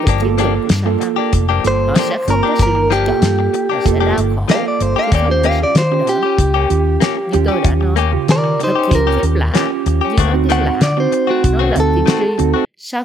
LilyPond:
<<
  \new Staff \with { instrumentName = "Clean electric guitar" } { \time 4/4 \key g \minor \tempo 4 = 95 r2 r8 c''4 bes'8 | bes'8 g'2 r8 f''16 d''16 c''16 f''16 | d''16 c''16 f''16 d''16 c''8 g'2~ g'8~ | g'8 r8 <bes' d''>8 <ees' c''>8 bes'8 r4. |
r8 fis''8 d''16 c''8 fis'8. a'4. | }
  \new Staff \with { instrumentName = "Reed electric piano" } { \time 4/4 \key g \minor r16 <bes f' a'>8. r16 <bes f' a'>4 r16 <bes f' a'>8. r16 <bes f' bes'>8~ | <bes f' bes'>8 r16 <bes f' a'>4 r16 <bes f' a'>8. r16 <bes f' a'>4 | r16 <des' f' g'>8. r16 <des' f' g'>4 r16 <des' f' g'>8. r16 <des' f' g'>8~ | <des' f' g'>8 r16 <des f' g'>4 r16 <des' f' g'>8. r16 <des' f' g'>4 |
r16 <c' ees' fis'>8. r16 <c' ees' fis'>4 r16 <c' ees' fis'>8. r16 <c' ees' fis'>8 | }
  \new Staff \with { instrumentName = "Clean electric guitar" } { \time 4/4 \key g \minor <f bes d' g'>16 r16 <f bes d' g'>16 r4 <bes d' g'>16 r16 <f bes d' g'>16 r8 <f bes d' g'>16 r8 <bes d' g'>16 | r8 <f bes d' g'>16 r4 <bes d' g'>16 r16 <f bes d' g'>16 r8 <f bes d' g'>16 r8 <bes d' g'>16 | <bes des' g'>16 r16 <bes des' g'>16 r4 <des' g'>16 r16 <bes des' g'>16 r8 <bes des' g'>16 r8 <des' g'>16 | r8 <bes des' g'>16 r4 <des' g'>16 r16 <bes des' g'>16 r8 <bes des' g'>16 r8 <des' g'>16 |
<ees a c' fis'>16 r16 <ees a c' fis'>16 r4 <a c' fis'>16 r16 <ees a c' fis'>16 r8 <ees a c' fis'>16 r8 <a c' fis'>16 | }
  \new Staff \with { instrumentName = "Fingered electric bass" } { \clef bass \time 4/4 \key g \minor g,,4 g,8 r8 f,,8 g,,8 r8 g,,16 r16 | g,,4 g,8 r8 f,,8 g,,8 r8 g,,16 r16 | ees,4 ees8 r8 des,8 ees,8 r8 ees,16 r16 | ees,4 ees8 r8 des,8 ees,8 r8 ees,16 r16 |
d,4 d8 r8 c,8 d,8 r8 d,16 r16 | }
  \new DrumStaff \with { instrumentName = "Drums" } \drummode { \time 4/4 <hh bd>8 hh8 <hh sn>8 hh8 <hh bd>8 hh8 <hh sn>8 hh8 | <hh bd>8 hh8 <hh sn>8 hh8 <hh bd>8 hh8 <hh sn>8 hh8 | <hh bd>8 hh8 <hh sn>8 hh8 <hh bd>8 hh8 <hh sn>8 hh8 | <hh bd>8 hh8 <hh sn>8 hh8 <hh bd>8 hh8 <hh sn>8 hh8 |
<hh bd>8 hh8 <hh sn>8 hh8 <hh bd>8 hh8 <hh sn>8 hh8 | }
>>